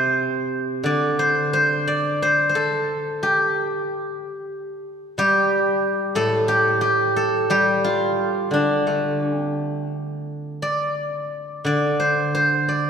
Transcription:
Already playing: C3 C5
0.83 D3 D5
1.19 C5
1.53 C5
1.88 D5
2.22 C5
2.49 C5
2.55 A4
3.23 G4
5.18 G3 G4
6.15 A2 A4
6.48 G4
6.81 G4
7.16 A4
7.50 G3 G4
7.84 F4
8.51 D3 D4
8.87 A3
9.24 C#4
9.40 C4
10.62 D5
11.65 D3 D5
12.00 C5
12.35 C5
12.69 D5

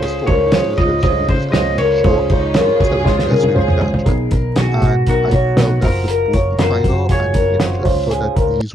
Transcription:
Already playing: C#2 C#4 F4 G#4 C5
0.02 G#4, ride
0.27 C#2 C#4 F4 G#4 A#4 C5 C#5, kick, ride
0.52 C#4 F4 G#4 C5, snare, ride
0.78 C#2 F4 D#5, kick, ride
1.03 C#2 C#4 F4 G#4 C5 D#5, kick, ride
1.28 C#3 C5, kick, ride
1.52 C#2 C#4 F4 G#4 C5 D#5, snare, ride
1.78 C#2 A#4 C#5, ride
2.04 C#2 C#4 F4 G#4 C5, kick, ride
2.30 C#2 C#4 D#4 F4 G#4 C5, kick, ride
2.54 C#4 F4 G#4 A#4 C#5, snare, ride
2.79 C#2 F#4 G#4, kick, ride
3.04 C#2 C#4 F4 G#4 C#5, kick, snare
3.19 snare
3.30 C#3 G#4 A#4, high tom
3.43 high tom
3.54 C#2 C#4 F4 G#4 C5, mid tom
3.68 mid tom
3.81 C#2, floor tom
3.94 floor tom
4.05 B1 B3 D#4 G#4 A#4, kick, closed hi-hat
4.31 B1 A#4, kick, closed hi-hat
4.56 B1 B3 D#4 F#4 G#4, snare, closed hi-hat
4.82 B2 F#4, kick, closed hi-hat
5.06 B1 B3 D#4 F#4 A#4, kick, closed hi-hat
5.31 B1 C#5, kick, closed hi-hat
5.57 B1 B3 D#4 A#4, snare, closed hi-hat
5.82 F#1 F4 F#4 A#4 C5, kick, open hi-hat
6.08 A#4, closed hi-hat
6.33 F#1 C#5, kick, closed hi-hat
6.58 F#1 F4 F#4 A#4 C5, snare, closed hi-hat
6.84 F#2 F#4, kick, closed hi-hat
7.08 F#1 F4 F#4 G#4 A#4 C#5, kick, closed hi-hat
7.34 F#1 A#4, kick, closed hi-hat
7.59 F#1 F4 F#4 A#4 C5, snare, closed hi-hat
7.83 C#2 C#4 F4 C5, kick, open hi-hat
8.10 G#4, closed hi-hat
8.36 C#2 A#4, kick, closed hi-hat

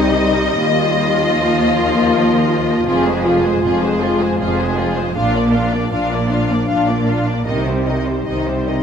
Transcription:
Already playing: C2 C3 G3 D#4 D#5
0.60 D#2 A#3 F4
1.35 F3
2.87 F1 F2 F3 G#3 F4 G#4
3.06 G#3 G#4 C5
3.25 F3 F4 G#4
3.44 G#3 G#4 C5
3.63 F1 F2 F3 F4 G#4
3.82 G#3 G#4 C5
4.00 F3 F4 G#4
4.19 G#3 G#4 C5
4.39 F1 F2 F3 F4 G#4
4.58 G#3 G#4 C5
4.77 F3 F4 G#4
4.96 G#3 G#4 C5
5.15 A#1 A#2 F3 D4 F4 F5
5.34 A#3 D4 D5
5.53 D4 F4 F5
5.72 A#3 D4 D5
5.92 A#1 A#2 D4 F4 F5
6.12 A#3 D4 D5
6.31 D4 F4 F5
6.50 A#3 D4 D5
6.68 A#1 A#2 D4 F4 F5
6.88 A#3 D4 D5
7.07 D4 F4 F5
7.27 A#3 D4 D5
7.46 C2 C3 D#3 G3 D#4 D#5
7.66 G3 C4 C5
7.86 D#3 D#4 D#5
8.06 G3 C4 C5
8.26 C2 C3 D#3 D#4 D#5
8.47 G3 C4 C5
8.67 D#3 D#4 D#5

